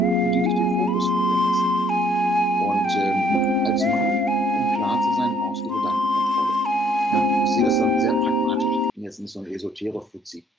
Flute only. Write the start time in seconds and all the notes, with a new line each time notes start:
0.00 F5
0.46 G#5
0.88 B5
0.94 C6
1.89 G#5
2.85 G5
3.80 F5
4.28 G#5
4.75 A#5
5.70 C6
6.66 G#5
7.61 G5
8.09 A#5
8.56 A#5